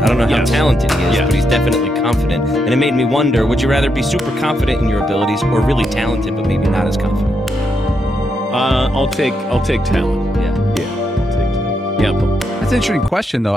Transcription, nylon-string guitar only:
0.00 0.48 G3 medium
0.00 0.89 D4 medium
0.07 3.35 C3 medium
0.07 1.30 F4 medium
0.48 1.71 A#3 medium
0.89 1.31 D#4 medium
1.31 1.51 D#4 medium
1.51 1.72 F4 medium
1.72 2.53 A#3 medium
1.72 2.54 D#4 medium
1.72 2.55 F4 medium
2.54 4.18 A#3 medium
2.54 3.77 D#4 medium
2.54 3.80 F4 medium
3.36 5.82 C3 medium
3.77 4.19 D#4 medium
4.19 5.91 A#3 medium
4.19 7.06 D#4 medium
4.19 5.40 F4 medium
5.42 5.91 F4 medium
5.83 6.64 A2 medium
6.65 9.93 G#2 medium
7.06 7.46 C4 medium
7.47 9.11 G3 medium
7.47 9.11 C4 medium
7.47 8.70 D4 medium
8.71 9.12 D4 medium
9.11 10.75 G3 medium
9.11 10.02 C4 medium
9.11 10.76 D4 medium
9.93 13.08 G2 medium
10.34 10.75 A#3 medium
10.76 12.40 F3 medium
10.76 12.40 A#3 medium
10.76 11.98 D4 medium
11.99 12.40 D4 medium
12.40 13.08 F3 medium
12.40 13.08 A#3 medium
12.40 13.08 D4 medium

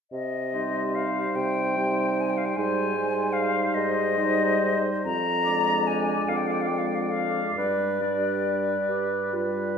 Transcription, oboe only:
0.54 1.75 C5 soft
1.77 2.56 C5 soft
2.58 2.97 C5 soft
2.98 4.16 C5 soft
4.18 5.04 C5 soft
5.45 6.68 D5 soft
6.71 7.56 D5 soft
7.58 8.01 B4 soft
8.03 9.32 B4 soft
9.35 9.78 B4 soft

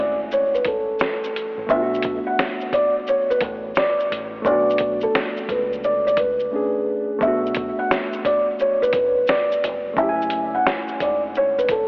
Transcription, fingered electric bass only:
0.00 0.97 G#1 medium
1.58 1.68 A1 medium
1.70 2.19 B1 loud
3.30 muted fingered electric bass stroke soft
3.42 3.72 A1 medium
4.12 4.41 A1 medium
4.45 5.05 B1 loud
5.49 6.49 C#2 medium
7.22 7.70 B1 loud
8.82 muted fingered electric bass stroke soft
8.94 9.24 A1 medium
9.64 9.97 E1 medium
9.97 10.57 F#1 loud
11.01 11.88 G#1 medium

